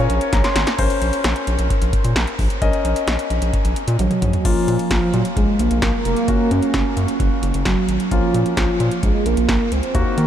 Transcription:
0.00 0.77 C#4 medium
0.00 0.77 A#4 medium
0.00 0.56 C#5 loud
0.00 0.77 C#5 medium
0.00 0.31 G#5 medium
0.10 0.19 A#1 loud
0.10 closed hi-hat medium
0.21 closed hi-hat medium
0.33 0.42 A#1 loud
0.33 0.43 A#5 medium
0.33 kick loud
0.33 snare medium
0.33 closed hi-hat medium
0.44 0.76 C6 medium
0.44 snare medium
0.44 closed hi-hat soft
0.56 0.65 G#1 medium
0.56 snare loud
0.56 closed hi-hat medium
0.67 snare medium
0.67 closed hi-hat soft
0.79 0.88 A#1 loud
0.79 2.58 C#4 medium
0.79 2.58 A#4 medium
0.79 2.58 C5 medium
0.79 kick loud
0.79 closed hi-hat medium
0.79 crash medium
0.90 closed hi-hat medium
1.02 1.11 A#1 loud
1.02 closed hi-hat medium
1.13 closed hi-hat medium
1.24 1.34 A#1 loud
1.24 snare loud
1.24 closed hi-hat medium
1.36 closed hi-hat soft
1.47 1.57 A#1 loud
1.47 closed hi-hat medium
1.59 1.68 A#1 loud
1.59 closed hi-hat medium
1.70 kick medium
1.70 closed hi-hat medium
1.82 1.91 A#1 loud
1.82 closed hi-hat medium
1.93 kick loud
1.93 closed hi-hat medium
2.04 2.14 A#2 medium
2.04 closed hi-hat medium
2.16 2.25 A#1 loud
2.16 snare loud
2.16 closed hi-hat medium
2.27 closed hi-hat soft
2.39 2.48 A#1 loud
2.39 kick medium
2.39 open hi-hat medium
2.50 closed hi-hat soft
2.62 2.71 A#1 loud
2.62 4.41 C#4 medium
2.62 4.41 A#4 medium
2.62 4.41 D#5 medium
2.62 kick loud
2.62 closed hi-hat medium
2.73 closed hi-hat medium
2.85 2.94 A#1 loud
2.85 closed hi-hat medium
2.96 closed hi-hat medium
3.07 3.17 A#1 loud
3.07 snare loud
3.07 closed hi-hat medium
3.19 closed hi-hat medium
3.30 3.40 A#1 medium
3.30 closed hi-hat medium
3.42 3.51 A#1 loud
3.42 closed hi-hat medium
3.53 kick medium
3.53 closed hi-hat medium
3.65 3.74 A#1 medium
3.65 closed hi-hat soft
3.76 closed hi-hat medium
3.88 3.97 A#2 loud
3.88 closed hi-hat medium
3.99 4.08 A#1 loud
3.99 4.46 F#3 medium
3.99 closed hi-hat medium
3.99 high tom medium
4.11 closed hi-hat soft
4.11 mid tom medium
4.22 4.31 A#1 loud
4.22 closed hi-hat medium
4.22 mid tom medium
4.33 closed hi-hat soft
4.33 floor tom medium
4.45 4.54 A#1 loud
4.45 4.90 F3 loud
4.45 6.24 A#3 medium
4.45 6.24 C#4 medium
4.45 6.24 F4 medium
4.45 kick loud
4.45 closed hi-hat medium
4.45 crash medium
4.68 4.77 A#2 loud
4.68 closed hi-hat medium
4.79 closed hi-hat medium
4.91 5.00 A#1 loud
4.91 5.12 F3 medium
4.91 kick loud
4.91 snare loud
4.91 closed hi-hat medium
5.14 5.23 A#2 loud
5.14 5.24 F#3 medium
5.14 closed hi-hat medium
5.25 closed hi-hat medium
5.37 5.46 A#1 loud
5.37 5.61 G#3 loud
5.37 kick loud
5.37 closed hi-hat medium
5.59 5.69 A#1 loud
5.59 5.82 A#3 loud
5.59 closed hi-hat medium
5.71 5.80 A#1 medium
5.71 closed hi-hat medium
5.82 5.92 A#1 loud
5.82 6.04 A#3 loud
5.82 kick loud
5.82 snare loud
5.82 closed hi-hat medium
6.05 6.14 F1 medium
6.05 6.53 A#3 loud
6.05 closed hi-hat medium
6.16 closed hi-hat soft
6.28 6.38 F#1 loud
6.28 8.08 A#3 medium
6.28 8.08 C#4 medium
6.28 8.08 F#4 medium
6.28 kick loud
6.28 closed hi-hat medium
6.51 6.60 F#2 loud
6.51 6.73 C#4 loud
6.51 closed hi-hat medium
6.62 closed hi-hat medium
6.74 6.83 F#1 medium
6.74 7.16 C#4 loud
6.74 kick loud
6.74 snare loud
6.74 closed hi-hat medium
6.97 7.06 F#2 loud
6.97 closed hi-hat medium
7.08 closed hi-hat medium
7.20 7.29 F#1 loud
7.20 kick loud
7.20 closed hi-hat medium
7.43 7.52 F#1 loud
7.43 closed hi-hat medium
7.54 7.63 F#1 medium
7.54 closed hi-hat medium
7.65 7.75 F#1 loud
7.65 8.08 F#3 medium
7.65 kick loud
7.65 snare loud
7.65 closed hi-hat medium
7.88 7.98 G#1 medium
7.88 closed hi-hat medium
8.00 closed hi-hat soft
8.11 8.21 A#1 loud
8.11 8.54 F3 medium
8.11 9.91 A#3 medium
8.11 9.91 C#4 medium
8.11 9.91 F4 medium
8.11 kick loud
8.11 closed hi-hat medium
8.34 8.44 A#2 loud
8.34 closed hi-hat medium
8.46 closed hi-hat soft
8.57 8.67 A#1 loud
8.57 9.00 F3 medium
8.57 kick loud
8.57 snare loud
8.57 closed hi-hat medium
8.80 8.89 A#2 loud
8.80 closed hi-hat medium
8.91 closed hi-hat medium
9.03 9.12 A#1 loud
9.03 9.27 G#3 loud
9.03 kick loud
9.03 closed hi-hat medium
9.26 9.35 A#1 loud
9.26 9.73 A#3 loud
9.26 closed hi-hat medium
9.37 9.47 A#1 medium
9.37 closed hi-hat medium
9.49 9.58 A#1 loud
9.49 kick loud
9.49 snare loud
9.49 closed hi-hat medium
9.72 9.81 C#2 medium
9.72 10.19 C4 loud
9.72 closed hi-hat medium
9.83 closed hi-hat soft
9.95 10.04 D#2 loud
9.95 10.26 A#3 medium
9.95 10.26 D#4 medium
9.95 10.26 F#4 medium
9.95 kick loud
9.95 closed hi-hat medium
10.17 10.26 D#3 loud
10.17 10.26 A#3 loud
10.17 closed hi-hat medium

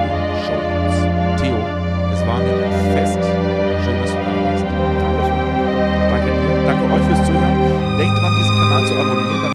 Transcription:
0.00 0.53 F2 soft
0.00 0.12 G#3 soft
0.00 0.12 D4 soft
0.00 0.12 F4 soft
0.00 0.12 D5 soft
0.00 0.15 F5 soft
0.13 1.13 G#3 soft
0.13 1.13 D4 soft
0.13 1.14 F4 soft
0.13 1.13 D5 soft
0.13 0.64 D#5 soft
0.64 1.54 F2 soft
0.64 1.15 D5 soft
1.14 1.65 G#3 soft
1.14 1.65 D4 soft
1.14 1.65 F4 soft
1.14 1.66 D5 soft
1.14 1.65 F5 soft
1.66 2.56 F2 soft
1.66 2.17 D5 soft
2.17 3.16 G3 soft
2.17 3.16 D4 soft
2.17 3.17 G4 soft
2.17 3.17 B4 soft
2.17 2.68 D#5 soft
2.68 3.56 F2 soft
2.68 3.18 F5 soft
3.18 4.16 G3 soft
3.18 4.16 D4 soft
3.18 4.16 G4 soft
3.18 4.16 B4 soft
3.18 3.67 D5 medium
3.68 4.56 F2 soft
3.68 4.18 D#5 medium
4.17 4.65 G3 soft
4.17 4.66 D4 soft
4.17 4.67 G4 soft
4.17 4.67 B4 soft
4.17 4.68 F5 medium
4.66 5.56 D#2 medium
4.66 5.15 G3 soft
4.66 5.15 C4 soft
4.66 5.66 G5 medium
4.70 5.18 G4 soft
4.70 5.18 C5 soft
5.16 6.18 G3 soft
5.16 6.18 C4 soft
5.16 6.18 G4 soft
5.16 6.18 C5 soft
5.67 6.62 D#2 soft
5.67 6.20 D#5 medium
6.20 7.26 G3 soft
6.20 7.26 C4 soft
6.20 7.26 G4 soft
6.20 7.26 C5 soft
6.20 6.74 D5 medium
6.73 7.70 D#2 medium
6.73 7.81 G5 medium
7.28 7.81 G3 soft
7.28 7.81 C4 soft
7.28 7.81 G4 soft
7.28 7.82 C5 soft
7.81 8.71 G#2 medium
7.81 9.31 D#6 medium
8.33 9.30 G#3 soft
8.33 9.30 C4 soft
8.33 9.30 G4 soft
8.33 9.30 C5 soft
8.83 9.53 G#2 soft
9.31 9.53 G#3 soft
9.31 9.53 C4 soft
9.31 9.53 G4 soft
9.31 9.53 C5 soft
9.31 9.53 D6 medium

